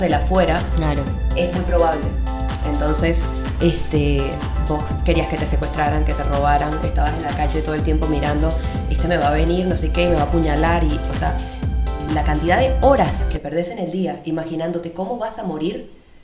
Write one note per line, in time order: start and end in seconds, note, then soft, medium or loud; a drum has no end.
0.00 4.58 C4 medium
0.00 0.74 A4 medium
0.00 0.50 G5 medium
0.00 5.88 A5 medium
0.10 0.20 C2 loud
0.10 0.28 C5 medium
0.10 2.70 E5 medium
0.10 kick loud
0.10 closed hi-hat medium
0.34 0.69 C4 medium
0.34 0.69 G4 medium
0.34 0.69 B4 medium
0.34 0.69 E5 loud
0.34 cross-stick medium
0.34 closed hi-hat medium
0.34 open hi-hat loud
0.48 0.56 C2 medium
0.48 snare soft
0.48 closed hi-hat medium
0.58 kick loud
0.58 snare loud
0.58 clap loud
0.58 closed hi-hat medium
0.58 closed hi-hat loud
0.72 1.02 C2 loud
0.72 0.92 C4 loud
0.72 0.92 G4 medium
0.72 0.92 B4 medium
0.72 0.92 E5 loud
0.82 closed hi-hat medium
0.82 open hi-hat loud
0.96 1.11 C4 loud
0.96 1.11 G4 medium
0.96 1.11 B4 medium
0.96 1.11 E5 loud
0.96 kick medium
0.96 closed hi-hat medium
1.06 1.25 C2 medium
1.06 kick loud
1.06 closed hi-hat medium
1.30 1.40 C2 loud
1.30 1.56 C4 medium
1.30 1.56 G4 medium
1.30 1.56 B4 medium
1.30 1.56 E5 medium
1.30 closed hi-hat medium
1.30 open hi-hat loud
1.44 open hi-hat medium
1.54 kick loud
1.54 snare loud
1.54 clap loud
1.54 closed hi-hat medium
1.68 1.76 C2 medium
1.68 1.83 C4 medium
1.68 1.83 G4 medium
1.68 1.83 B4 medium
1.68 1.83 G5 loud
1.68 cross-stick medium
1.78 1.87 G4 medium
1.78 closed hi-hat medium
1.78 open hi-hat loud
1.91 1.99 G4 medium
1.91 snare medium
1.91 closed hi-hat medium
2.02 2.12 A1 loud
2.02 kick loud
2.02 closed hi-hat medium
2.26 2.61 C4 loud
2.26 2.61 G4 medium
2.26 2.61 A4 medium
2.26 2.61 E5 loud
2.26 closed hi-hat medium
2.26 open hi-hat loud
2.40 2.48 A1 medium
2.40 closed hi-hat medium
2.50 kick loud
2.50 snare loud
2.50 clap loud
2.50 closed hi-hat medium
2.50 closed hi-hat loud
2.64 2.94 A1 loud
2.64 2.84 C4 loud
2.64 2.84 G4 medium
2.64 2.84 A4 medium
2.64 2.84 E5 loud
2.74 closed hi-hat medium
2.74 open hi-hat loud
2.79 4.58 A4 medium
2.79 8.42 G5 medium
2.88 3.03 C4 loud
2.88 3.03 G4 medium
2.88 3.03 A4 medium
2.88 3.03 E5 loud
2.88 snare soft
2.88 closed hi-hat medium
2.98 3.17 A1 medium
2.98 kick loud
2.98 closed hi-hat medium
3.22 3.32 A1 loud
3.22 3.48 C4 medium
3.22 3.48 G4 medium
3.22 3.48 A4 medium
3.22 3.48 E5 medium
3.22 clap medium
3.22 closed hi-hat medium
3.22 open hi-hat loud
3.36 closed hi-hat medium
3.46 kick loud
3.46 clap loud
3.46 closed hi-hat medium
3.60 3.68 A1 medium
3.60 3.69 C4 medium
3.60 3.69 G4 medium
3.60 3.69 A4 medium
3.60 3.69 F#5 loud
3.60 cross-stick medium
3.60 snare medium
3.70 6.54 E4 medium
3.70 snare medium
3.70 closed hi-hat medium
3.70 open hi-hat loud
3.77 snare medium
3.77 closed hi-hat medium
3.84 snare medium
3.84 closed hi-hat medium
3.89 snare medium
3.89 closed hi-hat medium
3.94 4.04 D2 loud
3.94 kick loud
3.94 closed hi-hat medium
4.18 4.53 D4 loud
4.18 4.53 G4 medium
4.18 4.53 C5 medium
4.18 4.53 E5 loud
4.18 cross-stick medium
4.18 closed hi-hat medium
4.18 open hi-hat loud
4.31 4.40 D2 medium
4.31 snare soft
4.31 closed hi-hat medium
4.42 kick loud
4.42 snare loud
4.42 clap loud
4.42 closed hi-hat medium
4.56 4.86 D2 loud
4.56 4.76 D4 loud
4.56 4.76 G4 medium
4.56 6.54 C5 medium
4.56 4.76 C5 medium
4.56 4.76 E5 loud
4.66 closed hi-hat medium
4.66 open hi-hat loud
4.80 4.95 D4 loud
4.80 4.95 G4 medium
4.80 4.95 C5 medium
4.80 4.95 E5 loud
4.80 kick medium
4.80 closed hi-hat medium
4.91 5.09 D2 medium
4.91 kick loud
4.91 closed hi-hat medium
5.14 5.24 D2 loud
5.14 5.35 D4 medium
5.14 5.35 G4 medium
5.14 5.35 C5 medium
5.14 5.35 G5 medium
5.14 open hi-hat loud
5.28 closed hi-hat medium
5.38 5.55 D4 medium
5.38 5.55 G4 medium
5.38 5.55 C5 medium
5.38 5.55 E5 medium
5.38 kick loud
5.38 snare loud
5.38 clap loud
5.38 closed hi-hat medium
5.38 closed hi-hat loud
5.52 5.60 C2 loud
5.52 cross-stick medium
5.62 5.74 D4 medium
5.62 5.74 G4 medium
5.62 5.74 C5 medium
5.62 5.74 F#5 medium
5.62 snare loud
5.62 closed hi-hat medium
5.62 open hi-hat loud
5.76 5.85 D4 medium
5.76 5.85 G4 medium
5.76 5.85 C5 medium
5.76 5.85 E5 loud
5.76 snare medium
5.76 closed hi-hat medium
5.86 5.96 A1 loud
5.86 12.26 C4 medium
5.86 13.36 G5 medium
5.86 kick loud
5.86 closed hi-hat medium
5.86 tambourine soft
6.10 6.45 C4 medium
6.10 6.45 G4 medium
6.10 6.45 A4 medium
6.10 6.45 E5 loud
6.10 closed hi-hat medium
6.10 open hi-hat loud
6.10 tambourine medium
6.24 6.32 A1 medium
6.24 8.42 A4 medium
6.24 closed hi-hat medium
6.24 tambourine soft
6.34 kick loud
6.34 snare loud
6.34 clap loud
6.34 closed hi-hat medium
6.34 tambourine soft
6.48 6.78 A1 loud
6.48 6.68 C4 loud
6.48 6.68 G4 medium
6.48 6.68 A4 medium
6.48 6.68 E5 loud
6.58 closed hi-hat medium
6.58 open hi-hat loud
6.58 tambourine medium
6.72 6.87 C4 loud
6.72 6.87 G4 medium
6.72 6.87 A4 medium
6.72 6.79 C5 medium
6.72 6.87 E5 loud
6.72 snare soft
6.72 closed hi-hat medium
6.72 tambourine medium
6.82 7.01 A1 medium
6.82 6.91 C5 medium
6.82 kick loud
6.82 closed hi-hat medium
6.82 tambourine soft
7.06 7.16 A1 loud
7.06 7.32 C4 medium
7.06 7.32 G4 medium
7.06 7.32 A4 medium
7.06 7.32 E5 medium
7.06 clap medium
7.06 closed hi-hat medium
7.06 open hi-hat loud
7.06 tambourine medium
7.20 snare medium
7.20 closed hi-hat medium
7.20 tambourine soft
7.30 kick loud
7.30 snare loud
7.30 clap loud
7.30 closed hi-hat loud
7.30 closed hi-hat medium
7.30 tambourine soft
7.44 7.52 A1 medium
7.44 7.53 C4 medium
7.44 7.53 G4 medium
7.44 7.53 A4 medium
7.44 7.53 F#5 loud
7.44 cross-stick medium
7.54 7.63 G4 medium
7.54 closed hi-hat medium
7.54 open hi-hat loud
7.54 tambourine medium
7.68 7.75 G4 medium
7.68 snare soft
7.68 closed hi-hat medium
7.68 tambourine soft
7.79 7.88 C2 loud
7.79 kick loud
7.79 closed hi-hat medium
7.79 tambourine soft
8.02 8.37 C4 medium
8.02 8.37 G4 medium
8.02 8.37 B4 medium
8.02 8.37 E5 loud
8.02 cross-stick medium
8.02 closed hi-hat medium
8.02 open hi-hat loud
8.02 tambourine medium
8.10 10.38 B4 medium
8.16 8.24 C2 medium
8.16 snare soft
8.16 closed hi-hat medium
8.16 tambourine medium
8.26 kick loud
8.26 snare loud
8.26 clap loud
8.26 closed hi-hat medium
8.26 tambourine soft
8.40 8.70 C2 loud
8.40 8.60 C4 loud
8.40 8.60 G4 medium
8.40 8.60 B4 medium
8.40 8.60 E5 loud
8.50 10.38 E5 medium
8.50 closed hi-hat medium
8.50 open hi-hat loud
8.50 tambourine medium
8.64 8.79 C4 loud
8.64 8.79 G4 medium
8.64 9.31 A4 medium
8.64 8.79 B4 medium
8.64 8.79 E5 loud
8.64 kick medium
8.64 closed hi-hat medium
8.64 tambourine soft
8.74 8.93 C2 medium
8.74 kick loud
8.74 closed hi-hat loud
8.74 closed hi-hat medium
8.74 tambourine soft
8.98 9.08 C2 loud
8.98 9.24 C4 medium
8.98 9.24 G4 medium
8.98 9.24 B4 medium
8.98 9.24 E5 medium
8.98 closed hi-hat medium
8.98 open hi-hat loud
8.98 tambourine medium
9.12 open hi-hat medium
9.12 tambourine medium
9.22 kick loud
9.22 snare loud
9.22 clap loud
9.22 closed hi-hat medium
9.22 tambourine soft
9.36 9.44 C2 medium
9.36 9.51 C4 medium
9.36 9.51 G4 medium
9.36 9.51 B4 medium
9.36 9.51 G5 loud
9.36 cross-stick medium
9.47 closed hi-hat medium
9.47 open hi-hat loud
9.47 tambourine loud
9.59 snare medium
9.59 closed hi-hat medium
9.59 tambourine medium
9.70 9.80 A1 loud
9.70 kick loud
9.70 closed hi-hat medium
9.70 tambourine soft
9.95 10.29 C4 loud
9.95 10.29 G4 medium
9.95 10.29 A4 medium
9.95 10.29 E5 loud
9.95 closed hi-hat medium
9.95 open hi-hat loud
9.95 tambourine medium
10.00 12.26 A4 medium
10.08 10.16 A1 medium
10.08 closed hi-hat medium
10.08 tambourine medium
10.19 kick loud
10.19 snare loud
10.19 clap loud
10.19 closed hi-hat medium
10.19 tambourine soft
10.32 10.62 A1 loud
10.32 10.52 C4 loud
10.32 10.52 G4 medium
10.32 10.52 A4 loud
10.32 10.52 E5 loud
10.43 13.36 G5 medium
10.43 closed hi-hat medium
10.43 open hi-hat loud
10.43 tambourine loud
10.55 10.71 C4 loud
10.55 10.71 G4 medium
10.55 10.71 A4 loud
10.55 10.71 E5 loud
10.55 snare soft
10.55 closed hi-hat medium
10.55 tambourine medium
10.66 10.85 A1 medium
10.66 kick loud
10.66 closed hi-hat loud
10.66 closed hi-hat medium
10.66 tambourine soft
10.90 11.00 A1 loud
10.90 11.16 C4 medium
10.90 11.16 G4 medium
10.90 11.16 A4 medium
10.90 11.16 E5 medium
10.90 clap medium
10.90 closed hi-hat medium
10.90 open hi-hat loud
10.90 tambourine loud
11.04 snare medium
11.04 closed hi-hat medium
11.04 tambourine medium
11.14 kick loud
11.14 snare loud
11.14 clap loud
11.14 closed hi-hat loud
11.14 closed hi-hat medium
11.14 tambourine soft
11.28 11.36 A1 medium
11.28 11.37 C4 medium
11.28 11.37 G4 medium
11.28 11.37 A4 medium
11.28 11.37 F#5 loud
11.28 cross-stick medium
11.38 13.36 E4 medium
11.38 snare loud
11.38 closed hi-hat medium
11.38 open hi-hat loud
11.38 tambourine medium
11.52 closed hi-hat medium
11.52 tambourine medium
11.63 11.72 D2 loud
11.63 13.36 C5 medium
11.63 kick loud
11.63 closed hi-hat medium
11.63 closed hi-hat loud
11.63 tambourine soft
11.86 12.21 D4 loud
11.86 12.21 G4 medium
11.86 12.21 C5 medium
11.86 12.21 E5 loud
11.86 cross-stick medium
11.86 closed hi-hat medium
11.86 open hi-hat loud
11.86 tambourine medium
12.00 12.08 D2 medium
12.00 snare soft
12.00 closed hi-hat medium
12.00 tambourine medium
12.10 kick loud
12.10 snare loud
12.10 clap loud
12.10 closed hi-hat medium
12.24 12.54 D2 loud
12.24 12.44 D4 loud
12.24 12.44 G4 medium
12.24 12.44 C5 medium
12.24 12.44 E5 loud
12.34 closed hi-hat medium
12.34 open hi-hat loud
12.34 tambourine medium
12.48 12.63 D4 loud
12.48 12.63 G4 medium
12.48 12.63 C5 medium
12.48 12.63 E5 loud
12.48 kick medium
12.48 closed hi-hat medium
12.48 tambourine medium
12.58 12.77 D2 medium
12.58 kick loud
12.58 closed hi-hat medium
12.58 closed hi-hat loud
12.58 tambourine soft
12.82 13.14 D2 medium
12.82 13.08 D4 medium
12.82 13.08 G4 medium
12.82 13.08 C5 medium
12.82 13.08 E5 medium
12.82 closed hi-hat medium
12.82 open hi-hat loud
12.82 tambourine loud
12.96 open hi-hat medium
12.96 tambourine medium
13.06 kick loud
13.06 snare loud
13.06 clap loud
13.06 closed hi-hat medium
13.20 13.36 D1 medium
13.20 13.35 D4 medium
13.20 13.35 G4 medium
13.20 13.35 C5 medium
13.20 13.35 F#5 loud
13.20 cross-stick medium
13.30 closed hi-hat medium
13.30 open hi-hat loud
13.30 tambourine loud